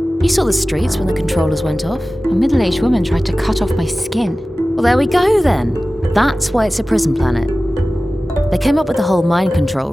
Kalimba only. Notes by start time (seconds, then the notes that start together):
Already playing: E4
0.20 F#4
0.50 G4
1.09 A4
1.31 C5
1.39 B4
2.24 E4
2.54 F#4
3.12 G4
3.33 A4
3.42 G4
3.51 F#4
3.61 G4
3.71 B4
4.58 E4
4.86 F#4
5.09 A4
5.17 G4
5.76 A4
6.05 B4
6.10 A4
6.17 B4
6.91 E4
7.19 F#4
7.49 G4
7.77 B4
8.30 E5
8.36 D5
8.65 B4
8.94 C5
9.46 C5
9.51 B4